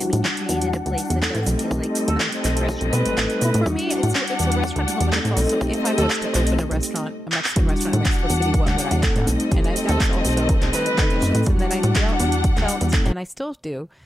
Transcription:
Already playing: G3 D4 E4 F#4 F#5
0.00 open hi-hat, cabasa
0.13 A2, closed hi-hat, cabasa
0.25 kick, clap, cabasa
0.37 closed hi-hat, cabasa
0.49 E2, open hi-hat, cabasa
0.62 closed hi-hat, cabasa
0.73 kick, cabasa
0.86 D2, closed hi-hat, cabasa
0.98 open hi-hat, cabasa
1.10 E2, closed hi-hat, cabasa
1.22 A3 C4 D#4 A4, kick, clap, cabasa
1.35 A2, closed hi-hat, cabasa
1.46 B1 C4 A4 D#5, open hi-hat, cabasa
1.59 closed hi-hat, cabasa
1.70 B1 A3 C4 D#4 G4, kick, cabasa
1.83 closed hi-hat, cabasa
1.95 open hi-hat, cabasa
2.08 D#2 A4, closed hi-hat, cabasa
2.20 kick, clap, cabasa
2.32 closed hi-hat, cabasa
2.44 B1, clap, open hi-hat, cabasa
2.57 closed hi-hat, cabasa
2.69 kick, cabasa
2.81 B1, closed hi-hat, cabasa
2.93 B2 B4, open hi-hat, cabasa
3.06 A1, closed hi-hat, cabasa
3.17 A1 A3 C4 D#4 A4, kick, clap, open hi-hat, cabasa
3.30 closed hi-hat, cabasa
3.41 B2, open hi-hat, cabasa
3.54 A2, closed hi-hat, cabasa
3.65 E2 G3 D4 E4 F#4 F#5, kick, cabasa
3.79 closed hi-hat, cabasa
3.90 open hi-hat, cabasa
4.03 A2, closed hi-hat, cabasa
4.15 kick, clap, cabasa
4.27 closed hi-hat, cabasa
4.39 E2, open hi-hat, cabasa
4.52 closed hi-hat, cabasa
4.63 kick, cabasa
4.76 D2, closed hi-hat, cabasa
4.88 open hi-hat, cabasa
5.00 E2, closed hi-hat, cabasa
5.12 A3 C4 D#4 A4, kick, clap, cabasa
5.25 A2, closed hi-hat, cabasa
5.36 B1 C4 A4 D#5, open hi-hat, cabasa
5.49 closed hi-hat, cabasa
5.60 B1 A3 C4 D#4 G4, kick, cabasa
5.73 closed hi-hat, cabasa
5.85 open hi-hat, cabasa
5.98 D#2 A4, closed hi-hat, cabasa
6.10 kick, clap, cabasa
6.22 closed hi-hat, cabasa
6.34 B1, clap, open hi-hat, cabasa
6.47 closed hi-hat, cabasa
6.59 kick, cabasa
6.71 B1, closed hi-hat, cabasa
6.83 open hi-hat, cabasa
6.96 closed hi-hat, cabasa
7.32 clap
7.44 clap
7.56 E2 G3 D4 E4 F#4 F#5, kick, closed hi-hat, cabasa
7.69 closed hi-hat, cabasa
7.81 open hi-hat, cabasa
7.93 A2, closed hi-hat, cabasa
8.05 kick, clap, closed hi-hat, cabasa
8.18 cabasa
8.30 E2, open hi-hat, cabasa
8.42 closed hi-hat, cabasa
8.54 kick, closed hi-hat, cabasa
8.66 D2, clap, closed hi-hat, cabasa
8.78 open hi-hat, cabasa
8.91 E2, closed hi-hat, cabasa
9.02 A3 C4 D#4 A4, kick, clap, closed hi-hat, cabasa
9.15 A2, closed hi-hat, cabasa
9.27 B1 C4 A4 D#5, open hi-hat, cabasa
9.40 closed hi-hat, cabasa
9.51 B1 A3 C4 D#4 G4, kick, closed hi-hat, cabasa
9.64 closed hi-hat, cabasa
9.76 open hi-hat, cabasa
9.88 D#2 A4, closed hi-hat, cabasa
10.00 kick, clap, closed hi-hat, cabasa
10.13 closed hi-hat, cabasa
10.25 B1, open hi-hat, cabasa
10.37 closed hi-hat, cabasa
10.49 kick, closed hi-hat, cabasa
10.62 B1, clap, closed hi-hat, cabasa
10.73 B4, open hi-hat, cabasa
10.86 closed hi-hat, cabasa
10.98 A3 C4 D#4 A4, kick, clap, open hi-hat, cabasa
11.10 closed hi-hat, cabasa
11.22 F#2, open hi-hat, cabasa
11.35 A2, closed hi-hat, cabasa
11.46 E2 G3 D4 E4 F#4 F#5, kick, closed hi-hat, cabasa
11.59 closed hi-hat, cabasa
11.71 open hi-hat, cabasa
11.83 A2, closed hi-hat, cabasa
11.95 kick, clap, closed hi-hat, cabasa
12.08 cabasa
12.20 E2, open hi-hat, cabasa
12.32 closed hi-hat, cabasa
12.44 kick, closed hi-hat, cabasa
12.57 D2, clap, closed hi-hat, cabasa
12.68 open hi-hat, cabasa
12.81 E2, closed hi-hat, cabasa
12.93 A3 C4 D#4 A4, kick, clap, closed hi-hat, cabasa
13.05 A2, closed hi-hat, cabasa

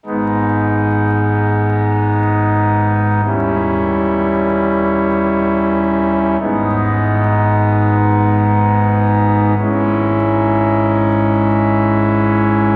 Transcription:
0.06 G#1 G#2 G#3 B3 D#4
3.26 D#1 D#2 G3 C#4 E4
6.40 G#1 G#2 G#3 B3 D#4
9.59 G#1 G#2 G#3 C#4 E4

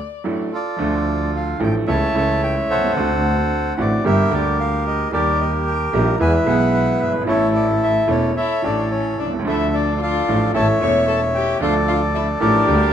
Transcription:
Already playing: D5
0.24 A1 A2 F#3 A3 D4 A4
0.52 F4 A4 D5
0.76 D2 D3 F3 A3 D4
0.81 A4
1.36 F5
1.59 A1 A2 F3 A3 D4 A4 G5
1.87 C#2 C#3 E3 A3 C#4 A4 C#5 E5 A5
2.14 C#2 C#3 E3 A3 C#4 A4 A5
2.43 G5
2.68 C2 A4 C5 F#5
2.76 B1
2.84 C2
2.90 C#2
2.95 D2 D3 A3 C4
2.99 F#4
3.77 A1 A2 D3 A3 C4 F#4 D5
4.04 G1 G2 D3 G3 A#3 G4 A#4 E5
4.30 D2 D3 G3 A#3 G4 D5
4.60 F5
4.87 D#5
5.12 D#2 D#3 G3 A#3 G4 A#4 D5
5.41 D#5
5.67 G5
5.93 A#1 A#2 D#3 G3 A#3 G4 A#5
6.20 E2 E3 G#3 B3 G#4 B4 E5 G#5
6.44 B1 B2 E3 G#3 B3 G#4
6.49 F#5
6.74 F#5
7.01 G1 E5
7.07 F#1
7.13 G1
7.21 G#1
7.25 A1 A2 E3 A3 C#4 E4 A4 C#5
7.30 A4
7.55 D5
7.84 E5
8.07 E1 E2 E3 A3 C#4 A4 C#5
8.36 E4 A4 C#5 E5
8.62 A1 A2 E3 A3 C#4 D4 A4 D5
8.91 C#4 C#5
9.19 C2 D4 D5
9.25 B1
9.33 C2
9.39 C#2 F3
9.44 D2 D3 A3 D4 E4 A4
9.48 E5
9.74 D4 D5
10.00 F4 A4 D5 F5
10.27 A1 A2 F3 A3 D4 A4
10.54 A1 A2 E3 A3 C#4 A4 C#5 E5 A5
10.80 E1 E2 E3 A3 C#4 A4 C#5 C#6
11.08 A4 A5
11.35 G4 G5
11.59 D2 D3 F3 A3 D4 F4 A4 D5 F5
11.88 F4 F5
12.15 E4 E5
12.40 A1 A2 F3 A3 D4 G4 A4 A#4 D5
12.67 D2 D3 G3 A#3 G4

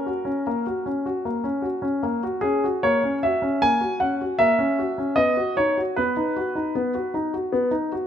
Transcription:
Already playing: A#4
0.06 F#4
0.25 C#4
0.47 A#3
0.67 F#4
0.86 C#4
1.06 F#4
1.25 A#3
1.44 C#4
1.62 F#4
1.82 C#4
2.03 A#3
2.23 F#4
2.41 C#4 G#4
2.64 F#4
2.83 A#3 C#5
3.04 C#4
3.23 F#4 E5
3.42 C#4
3.62 A#3 G#5
3.81 F#4
4.00 C#4 F#5
4.21 F#4
4.39 A#3 E5
4.59 C#4
4.79 F#4
4.98 C#4
5.16 B3 D#5
5.37 F#4
5.57 D#4 C#5
5.78 F#4
5.96 B3 B4
6.17 D#4
6.37 F#4
6.55 D#4
6.75 B3
6.95 F#4
7.14 D#4
7.34 F#4
7.52 B3
7.71 D#4
7.92 F#4

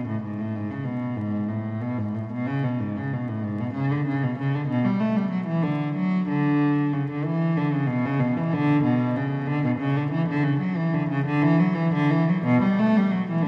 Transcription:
0.08 A2
0.23 G#2
0.40 A2
0.55 G#2
0.70 C#3
0.84 B2
1.16 G#2
1.48 A2
1.81 B2
1.98 G#2
2.14 A2
2.32 B2
2.47 C#3
2.63 B2
2.80 G#2
2.96 C#3
3.13 B2
3.28 A2
3.43 G#2
3.60 B2
3.73 C#3
3.91 D3
4.06 C#3
4.23 B2
4.38 C#3
4.55 D3
4.68 B2
4.84 G3
4.99 A3
5.16 G3
5.31 F#3
5.46 E3
5.63 D3
5.96 F#3
6.28 D3
6.92 C#3
7.10 D3
7.24 E3
7.56 D3
7.73 C#3
7.86 B2
8.05 C#3
8.19 B2
8.37 E3
8.53 D3
8.83 B2
9.16 C#3
9.47 D3
9.65 B2
9.79 C#3
9.96 D3
10.11 E3
10.28 D3
10.44 C#3
10.60 F#3
10.76 E3
10.93 D3
11.09 C#3
11.26 D3
11.42 E3
11.60 F#3
11.74 E3
11.94 D3
12.10 E3
12.29 F#3
12.45 B2
12.63 G3
12.79 A3
12.97 G3
13.11 F#3
13.30 E3
13.42 D3

